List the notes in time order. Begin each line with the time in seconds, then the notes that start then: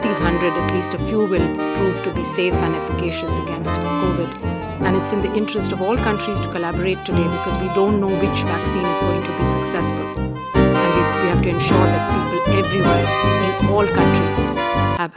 Already playing: D4
0.01 D#4 G4 C5
0.19 C2 C3 D#3 A#3 C4 G4
0.59 G1 G2 D#3 A#3 C4 G4
0.96 C2 C3 D#3 A#3 C4 D4 G4 D5
1.16 D#4 D#5
1.36 D#2 D#3 G3 A#3 F4 G4 A#4 F5
1.56 D#4 G4 A#4 D#5
1.75 A#1 A#2 D#3 G3 A#3 G4
1.93 D4 D5
2.13 D#2 D#3 G3 A#3 C4 G4 C5
2.32 A#3 A#4
2.51 E2 E3 G3 A#3 C4 G4
2.88 E2 E3 A#3 C4 G4 C5
3.07 E4 E5
3.27 E2 E3 A#3 C4 G4 C5
3.46 D#2 D4 D5
3.51 D2
3.55 D#2
3.60 E2
3.65 F2 D#3 F3 A3 C4 D#4 F4 A4 C5 D#5
3.84 D4 A4 D5
4.03 C2 C3 D#3 A3 C4 F4
4.22 C4 C5
4.40 F2 D#3 F3 A3 A#3 C4 F4 A#4
4.59 F1 A3 A4
4.66 E2
4.71 F2
4.76 G1 F#2 D3
4.80 G1 G2 G3 B3 D4 G4
5.17 D2 D3 G3 B3 G4 B4
5.37 D4 D5
5.57 G1 G2 D3 G3 B3 F4 G4 F5
5.76 G4 G5
5.95 D2 D3 F3 G#3 F4 G#4 D5 F5 G#5
6.15 F4 F5
6.34 G#1 G#2 D3 F3 G#3 F4 F5
6.55 D#4 D#5
6.72 D2 D3 F3 G#3 F4 F5
6.92 G4 G5
7.11 F2 C3 F3 G#3 F4 G#4 C5 F5 G#5
7.29 G4 C5 G5
7.49 C2 C3 F3 G#3 F4
7.66 F4 F5
7.87 F2 C3 F3 G#3 C4 F4 C5
8.04 F1 D4 G4 B4 D5
8.11 E2
8.15 F2
8.20 F#2
8.25 G1 G2 D3 G3 B3 G4
8.43 D#4 G4 B4 D#5
8.62 D2 D3 G3 B3 G4
8.82 D4 G4 B4 D5
9.01 G1 G2 D3 G3 B3 G4
9.20 C4 D#4 G4 C5
9.39 C2 C3 D#3 A#3 C4 G4
9.78 G1 G2 D#3 A#3 C4 G4
10.15 C2 C3 D#3 A#3 C4 G4 A#4
10.35 C5
10.54 C2 C3 D#3 A#3 C4 D#4 G4 A#4 D5
10.74 D#4 G4 C5
10.93 G1 G2 D#3 A#3 C4 D#4 G4
11.11 A#4
11.31 C2 C3 D#3 A#3 C4 D#4 G4 G#4
11.50 F#1 G4
11.57 F1
11.62 F#1
11.66 G1 G#1 D#3 G#3 C4 F4
11.71 G#2 G#3 C4 D#4 G#4
12.06 D#1 D#2 D#3 G#3 C4 D#4 G#4
12.26 C5
12.45 G#1 G#2 D#3 G#3 C4 D#4 G#4 D5
12.64 F#1 D#5
12.72 F1
12.76 F#1 G1
12.84 G#1 G#2 F3 G#3 C4 F4 G4 C5 F5
13.04 G4 C5 D#5
13.22 G#1 G#2 F3 G#3 C4 F4 G4
13.41 D5
13.59 G#1 G#2 F3 G#3 C4 F4 G4 C5
13.78 F1 A#4
13.86 E2
13.90 F2
13.94 G1 F#2 G2 F3 B3 D4 G4
14.00 B3 D4 F4 G4
14.35 D2 D3 F3 B3 D4 F4 G4 B4
14.54 F4 B4 D5
14.74 G1 G2 F3 B3 D4 F4 G4
14.93 F#1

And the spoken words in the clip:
these 100, at least a few will prove to be safe and efficacious against COVID. And it's in the interest of all countries to collaborate today because we don't know which vaccine is going to be successful. And we, we have to ensure that people everywhere, in all countries, have